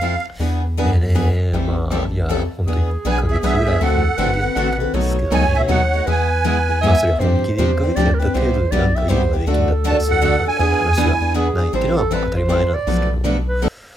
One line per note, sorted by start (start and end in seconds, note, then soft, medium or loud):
0.00 0.17 F2 medium
0.00 0.13 F3 medium
0.00 0.13 C4 medium
0.00 0.14 E4 medium
0.00 0.14 A4 medium
0.00 0.26 F5 medium
0.39 1.31 E2 medium
0.39 0.61 E3 medium
0.39 0.62 B3 medium
0.39 0.62 D4 medium
0.39 0.62 G#4 medium
0.39 0.62 B4 medium
0.77 0.89 E3 medium
0.77 0.89 B3 medium
0.77 0.89 D4 medium
0.77 0.90 G#4 medium
0.77 0.90 B4 medium
1.15 1.27 E3 medium
1.15 1.27 B3 medium
1.15 1.27 D4 medium
1.15 1.27 G#4 medium
1.15 1.27 B4 medium
1.53 2.44 A1 medium
1.53 1.75 E3 medium
1.53 1.75 G3 medium
1.53 1.75 C4 medium
1.53 1.75 E4 medium
1.53 1.76 A4 medium
1.91 2.03 E3 medium
1.91 2.03 G3 medium
1.91 2.03 C4 medium
1.91 2.03 E4 medium
1.91 2.03 A4 medium
2.29 2.41 E3 medium
2.29 2.41 G3 medium
2.29 2.41 C4 medium
2.29 2.41 E4 medium
2.29 2.41 A4 medium
2.66 2.97 E2 medium
2.66 2.89 E3 medium
2.66 2.89 B3 medium
2.66 2.89 D4 medium
2.66 3.82 G#4 medium
2.66 2.89 G#4 medium
2.66 2.89 B4 medium
3.05 3.37 B1 medium
3.05 3.16 E3 medium
3.05 3.16 B3 medium
3.05 3.16 D4 medium
3.05 3.17 G#4 medium
3.05 3.17 B4 loud
3.10 3.19 G#5 medium
3.29 3.42 B3 soft
3.29 3.42 D4 soft
3.29 3.42 G#4 medium
3.29 3.38 E5 medium
3.43 3.75 C2 medium
3.43 3.54 E3 medium
3.43 3.54 B3 medium
3.43 3.55 D4 medium
3.43 3.55 G#4 medium
3.43 3.55 B4 medium
3.43 3.83 E5 medium
3.67 3.81 B3 soft
3.67 3.81 D4 soft
3.67 3.80 G#4 medium
3.80 4.10 D2 medium
3.80 4.02 D3 medium
3.80 4.02 A3 medium
3.80 4.02 C4 medium
3.80 4.02 F#4 medium
3.80 4.19 A4 medium
3.80 4.03 A4 medium
3.80 4.77 F#5 medium
4.18 4.50 G1 medium
4.18 4.29 D3 medium
4.18 4.30 A3 medium
4.18 4.30 C4 medium
4.18 4.30 F#4 medium
4.18 4.30 A4 medium
4.18 4.95 B4 medium
4.42 4.56 C4 soft
4.42 4.56 F#4 soft
4.42 4.56 A4 soft
4.56 4.88 A1 medium
4.56 4.68 D3 medium
4.56 4.68 A3 medium
4.56 4.68 C4 medium
4.56 4.68 F#4 medium
4.56 4.68 A4 medium
4.80 4.94 C4 soft
4.80 4.93 F#4 medium
4.80 4.94 A4 medium
4.94 5.24 B1 medium
4.94 5.15 B2 medium
4.94 5.15 D#3 medium
4.94 5.15 F#3 medium
4.94 5.16 A3 medium
4.94 5.16 B3 medium
4.94 5.16 D#4 medium
4.94 5.16 F#4 medium
4.94 5.16 A4 medium
4.94 6.08 C#5 loud
5.31 5.64 C#2 medium
5.31 5.43 B2 medium
5.31 5.43 D#3 medium
5.31 5.43 F#3 medium
5.31 5.43 A3 medium
5.31 5.43 B3 medium
5.31 5.43 D#4 medium
5.31 5.43 F#4 medium
5.31 5.43 A4 loud
5.31 5.57 G#5 medium
5.54 5.68 A3 soft
5.54 5.68 D#4 medium
5.54 5.68 F#4 medium
5.54 5.62 E5 medium
5.68 6.01 D#2 medium
5.68 5.80 B2 medium
5.68 5.80 D#3 medium
5.68 5.81 F#3 medium
5.68 5.81 A3 medium
5.68 5.80 B3 medium
5.68 5.81 D#4 medium
5.68 5.81 F#4 medium
5.68 5.81 A4 medium
5.68 6.05 F#5 medium
5.93 6.07 A3 soft
5.93 6.07 D#4 medium
5.93 6.07 F#4 medium
6.06 6.98 E2 medium
6.06 6.29 E3 medium
6.06 6.29 G#3 medium
6.06 6.29 B3 medium
6.06 6.29 E4 medium
6.06 6.29 G#4 medium
6.06 6.81 B4 loud
6.10 7.04 G#5 medium
6.44 6.56 E3 medium
6.44 6.56 G#3 medium
6.44 6.56 B3 medium
6.44 6.56 E4 medium
6.44 6.56 G#4 medium
6.68 6.83 B3 soft
6.68 6.82 E4 soft
6.68 6.82 G#4 medium
6.81 6.94 E3 medium
6.81 6.95 G#3 medium
6.81 6.95 B3 medium
6.81 6.95 E4 medium
6.81 6.95 G#4 medium
6.81 7.21 E5 loud
7.07 7.21 B3 soft
7.07 7.21 E4 soft
7.07 7.20 G#4 medium
7.19 7.51 G2 medium
7.19 7.42 C3 medium
7.19 7.42 F3 medium
7.19 7.42 C4 medium
7.19 7.43 D4 medium
7.19 7.43 G4 medium
7.19 7.56 C5 medium
7.57 7.91 E2 medium
7.57 7.70 C3 medium
7.57 7.70 F3 medium
7.57 7.70 C4 medium
7.57 7.70 D4 medium
7.57 7.70 G4 medium
7.57 7.97 C5 medium
7.83 7.96 C4 soft
7.83 7.96 D4 soft
7.83 7.96 G4 soft
7.96 8.29 D2 medium
7.96 8.08 C3 medium
7.96 8.08 F3 medium
7.96 8.08 C4 medium
7.96 8.08 D4 medium
7.96 8.08 G4 medium
7.96 8.16 D5 medium
8.14 8.21 A#4 medium
8.19 8.34 C4 soft
8.19 8.34 D4 soft
8.19 8.33 G4 medium
8.19 8.36 B4 medium
8.34 8.65 C2 medium
8.34 8.56 C3 medium
8.34 8.56 G3 medium
8.34 8.56 B3 medium
8.34 8.56 E4 medium
8.34 8.56 G4 medium
8.34 8.73 C5 loud
8.71 9.04 B1 medium
8.71 8.83 C3 medium
8.71 8.83 G3 medium
8.71 8.84 B3 medium
8.71 8.83 E4 medium
8.71 8.84 G4 medium
8.71 8.97 D5 medium
8.95 9.08 B3 soft
8.95 9.08 E4 soft
8.95 9.08 G4 medium
8.95 9.11 E5 medium
9.08 9.42 C2 medium
9.08 9.20 C3 medium
9.08 9.21 G3 medium
9.08 9.21 B3 medium
9.08 9.21 E4 medium
9.08 9.21 G4 medium
9.08 9.33 C5 loud
9.33 9.47 B3 soft
9.33 9.47 E4 soft
9.33 9.47 G4 medium
9.46 10.38 D2 medium
9.46 9.68 D3 medium
9.46 9.68 A3 medium
9.46 9.69 D4 medium
9.46 9.69 F#4 medium
9.46 9.69 A4 medium
9.46 10.62 A4 loud
9.84 9.96 D3 medium
9.84 9.96 A3 medium
9.84 9.96 D4 medium
9.84 9.96 F#4 medium
9.84 9.96 A4 medium
9.84 9.97 A5 medium
10.07 10.20 D4 soft
10.07 10.21 F#4 medium
10.07 10.21 A4 soft
10.07 10.45 F#5 loud
10.21 10.34 D3 medium
10.21 10.33 A3 medium
10.21 10.34 D4 medium
10.21 10.34 F#4 medium
10.21 10.34 A4 medium
10.45 10.59 D4 soft
10.45 10.60 F#4 soft
10.45 10.59 A4 medium
10.45 11.33 G#5 medium
10.59 11.51 E2 medium
10.59 10.81 E3 medium
10.59 10.81 B3 medium
10.59 10.82 D4 medium
10.59 10.82 G#4 medium
10.59 11.00 G#4 medium
10.59 10.82 B4 medium
10.97 11.09 E3 medium
10.97 11.09 B3 medium
10.97 11.10 D4 medium
10.97 11.36 E4 medium
10.97 11.09 G#4 loud
10.97 11.09 B4 medium
11.20 11.33 B3 soft
11.20 11.34 D4 soft
11.20 11.34 G#4 medium
11.34 11.47 E3 medium
11.34 11.47 B3 medium
11.34 11.47 D4 medium
11.34 11.47 G#4 medium
11.34 11.71 G#4 medium
11.34 11.47 B4 medium
11.58 11.73 B3 soft
11.58 11.73 D4 soft
11.58 11.73 G#4 medium
11.73 12.64 A1 medium
11.73 11.95 E3 medium
11.73 11.95 G3 medium
11.73 11.95 C4 medium
11.73 11.95 E4 medium
11.73 11.95 A4 medium
11.73 11.96 C5 medium
11.97 12.15 A4 medium
12.11 12.23 E3 medium
12.11 12.23 G3 medium
12.11 12.23 C4 medium
12.11 12.23 E4 medium
12.11 12.23 A4 medium
12.11 12.35 B4 medium
12.36 12.76 C5 medium
12.49 12.61 E3 medium
12.49 12.61 G3 medium
12.49 12.61 C4 medium
12.49 12.61 E4 medium
12.49 12.61 A4 medium
12.74 13.11 D5 medium
12.87 13.68 B1 medium
12.87 13.08 B2 medium
12.87 13.09 F3 medium
12.87 13.09 A3 medium
12.87 13.09 D4 medium
12.87 13.09 A4 medium
12.87 13.09 B4 medium
13.24 13.36 B2 medium
13.24 13.36 F3 medium
13.24 13.36 A3 medium
13.24 13.36 D4 medium
13.24 13.37 A4 medium
13.24 13.36 B4 medium
13.49 13.65 B4 medium
13.62 13.68 B2 medium
13.62 13.68 F3 medium
13.62 13.68 A3 medium
13.62 13.68 D4 medium
13.62 13.68 A4 medium
13.62 13.68 B4 medium